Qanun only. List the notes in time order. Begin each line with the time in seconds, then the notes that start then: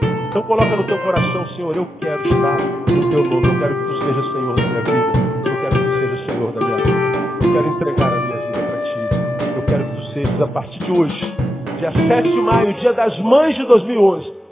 Already playing: E4 G4
0.03 A4
0.61 A#4
0.88 C5
1.16 D5
2.02 G4
2.25 F4
2.31 G4
2.89 F4
2.95 F4
3.02 F4
3.11 F4
3.17 F4
3.25 F4
3.31 F4
3.44 G4
4.58 A#4
4.88 A4
5.46 G4
5.75 G4
6.61 G4
6.78 A4
6.88 G4
7.44 F4
8.01 D5
11.98 E4
12.25 F4
12.54 G4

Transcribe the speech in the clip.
Então coloca no teu coração, Senhor, eu quero estar no teu nome, eu quero que tu sejas Senhor da minha vida, eu quero que tu sejas Senhor da minha alma, eu quero entregar a minha vida para ti, eu quero que tu sejas a partir de hoje, dia 7 de maio, dia das mães de 2011,